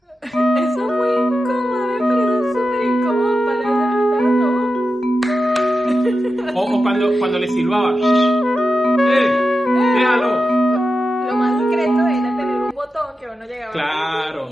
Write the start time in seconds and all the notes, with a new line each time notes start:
0.33 B3 D#5
0.76 B4
0.89 F#4 D#5
1.16 B3
1.31 C#5
1.45 B4
1.72 F#4
2.00 B3 D#5
2.27 F#4
2.41 C#5
2.55 B4
2.82 B3
3.09 G#4 A#4
3.64 B3 G#4
3.92 G#4
4.20 B3 B4
4.75 F#4
5.03 B3
5.29 D#5
5.58 F#4
5.85 B3
6.12 F#4
6.67 B3
6.95 G#4
7.49 B3
7.75 G#4
8.03 B3 D#5
8.43 B4
8.57 F#4 D#5
8.84 B3
8.98 C#5
9.39 F#4
9.66 B3 B4
9.94 F#4
10.21 D#5
10.49 B3
10.76 F#4
11.31 B3 G#4
11.59 G#4 A#4
11.86 B3 G#4
12.41 F#4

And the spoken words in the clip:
Eso es muy incómodo, a mí me parece súper incómodo pararse en la mitad del autobús. O, o cuando, cuando le silbaba. ¡Eh! ¡Déjalo! Pues, Lo más discreto era tener un botón que uno llegaba Claro.